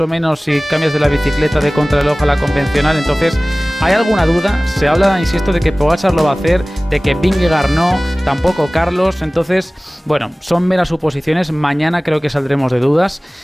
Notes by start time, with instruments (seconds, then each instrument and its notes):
0.50 muted trumpet D5
1.04 analog synth bass G1, grand piano G3 D4 F#4 B4, muted trumpet B4, kick, closed hi-hat
1.24 closed hi-hat
1.33 closed hi-hat
1.52 analog synth bass A1, grand piano G3 D4 F#4 B4, kick, closed hi-hat
1.61 muted trumpet A4, snare, clap, closed hi-hat
1.81 analog synth bass G1, closed hi-hat
1.90 analog synth bass G1, kick, closed hi-hat
2.09 closed hi-hat
2.19 analog synth bass B1, muted trumpet G4, closed hi-hat
2.38 closed hi-hat
2.47 grand piano G3 D4 F#4 B4, kick, closed hi-hat
2.66 kick, closed hi-hat
2.75 analog synth bass G1, muted trumpet E5, snare, clap, closed hi-hat
2.95 closed hi-hat
3.05 analog synth bass A1, grand piano G3 C4 E4 A4, closed hi-hat
3.24 closed hi-hat
3.33 analog synth bass A1, muted trumpet C5, kick, closed hi-hat
3.52 closed hi-hat
3.61 closed hi-hat
3.81 analog synth bass G1, grand piano G3 C4 E4 A4, kick, closed hi-hat
3.90 snare, clap, closed hi-hat
4.09 analog synth bass A1, closed hi-hat
4.19 analog synth bass A1, muted trumpet D5, kick, closed hi-hat
4.38 closed hi-hat
4.48 analog synth bass B1, muted trumpet C5, closed hi-hat
4.67 closed hi-hat
4.76 grand piano G3 C4 E4 A4, kick, closed hi-hat
4.95 kick, closed hi-hat
5.04 analog synth bass A1, muted trumpet B4, snare, clap, closed hi-hat
5.23 analog synth bass A1, kick, closed hi-hat
5.33 analog synth bass G1, grand piano G3 D4 F4 B4, closed hi-hat
5.52 closed hi-hat
5.62 kick, closed hi-hat
5.81 closed hi-hat
5.90 closed hi-hat
6.09 analog synth bass G1, grand piano G3 D4 F4 B4, kick, closed hi-hat
6.19 snare, clap, closed hi-hat
6.38 analog synth bass A1, closed hi-hat
6.47 analog synth bass A1, kick, clap, closed hi-hat
6.66 closed hi-hat
6.76 analog synth bass G1, closed hi-hat
6.95 closed hi-hat
7.04 grand piano G3 D4 F4 B4, kick, closed hi-hat
7.23 kick, closed hi-hat
7.30 muted trumpet C#5, snare, clap, closed hi-hat
7.34 analog synth bass B1, muted trumpet D5
7.52 closed hi-hat
7.62 analog synth bass B1, closed hi-hat
7.81 closed hi-hat
7.90 analog synth bass C2, grand piano G3 C4 E4 B4, muted trumpet B4, kick, closed hi-hat
8.10 closed hi-hat
8.16 muted trumpet A#4, closed hi-hat
8.21 muted trumpet B4
8.38 analog synth bass D2, grand piano G3 C4 E4 B4, kick, closed hi-hat
8.47 snare, clap, closed hi-hat
8.66 analog synth bass D2, closed hi-hat
8.76 analog synth bass D2, muted trumpet A4, kick, open hi-hat
8.95 closed hi-hat
9.05 analog synth bass C2, muted trumpet G4, closed hi-hat
9.24 closed hi-hat
9.33 grand piano G3 C4 E4 B4, kick, closed hi-hat
9.52 kick, closed hi-hat
9.61 analog synth bass D2, snare, clap, closed hi-hat
9.81 analog synth bass D2, kick, snare, closed hi-hat
9.91 open hi-hat
10.10 analog synth bass B1, closed hi-hat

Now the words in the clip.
o menos si cambias de la bicicleta de contrarreloj a la convencional. Entonces, ¿hay alguna duda? Se habla, insisto, de que Pogachar lo va a hacer, de que Vingegaard no, tampoco Carlos. Entonces, bueno, son meras suposiciones. Mañana creo que saldremos de dudas